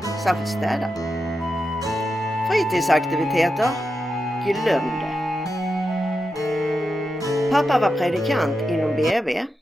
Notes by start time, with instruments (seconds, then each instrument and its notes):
0.02 harpsichord G#2 G#3 E4 B4
0.06 cello G#2, recorder E5
0.96 harpsichord E2, cello E2
1.40 recorder B5
1.82 harpsichord A2 C#4 C#5, cello A2, recorder A5
2.74 harpsichord C#3, cello C#3
3.20 recorder G#5
3.62 cello B2, harpsichord B2 D#4 B4, recorder F#5
4.09 recorder G#5
4.54 cello D#3, harpsichord D#3, recorder A5
5.00 recorder G#5
5.44 cello F#3, harpsichord F#3, recorder F#5
5.52 recorder G#5
5.58 recorder F#5
5.88 recorder E5
6.35 cello D#3, harpsichord D#3, recorder A4
6.80 recorder G#4
7.21 cello C#3, harpsichord A3 E4 A4
7.26 harpsichord C#3, recorder A4
7.71 recorder B4
8.15 cello A2, harpsichord A2, recorder C#5
8.60 recorder D#5
9.03 cello B2, harpsichord B3 E4 G#4, recorder E5
9.07 harpsichord B2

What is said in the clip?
Särskilt städa. Fritidsaktiviteter Glöm det! Pappa var predikant inom BV,